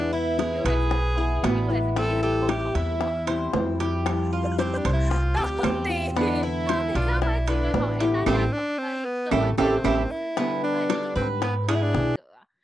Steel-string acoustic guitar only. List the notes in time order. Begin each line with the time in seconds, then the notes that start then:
Already playing: B2 E3 G#3 B3 E4
0.38 E3 G#3 B3 E4
0.91 muted steel-string acoustic guitar stroke
1.17 E3 G#3 B3 E4
1.44 E3 G#3 B3 E4
1.69 E3 G#3 B3 E4
1.96 E3 G3 C4 E4
2.48 E3 G3 C4 E4
3.00 muted steel-string acoustic guitar stroke
3.27 G3 C4 E4
3.54 E3 G3 C4 E4
3.80 G3 C4 E4
4.06 F3 G3 C4 F4
4.58 F3 G3 C4 F4
5.12 muted steel-string acoustic guitar stroke
5.37 G3 C4 F4
5.63 F3 G3 C4 F4
5.89 G3 C4 F4
6.16 B2 D3 G#3 B3 E4
6.68 D3 G#3 B3 E4
7.21 muted steel-string acoustic guitar stroke
7.47 D3 G#3 B3 E4
7.73 D3 G#3 B3 E4
8.00 D3 G#3 B3 E4
8.27 G3 A3 C4
9.32 G3 A3 C4
9.58 G3 A3 C4
9.85 G3 A3 C4
10.37 B2 D3 G3 B3 G4
10.90 D3 G3 B3 G4
11.42 muted steel-string acoustic guitar stroke
11.68 B3 E4
11.95 G#3 B3 E4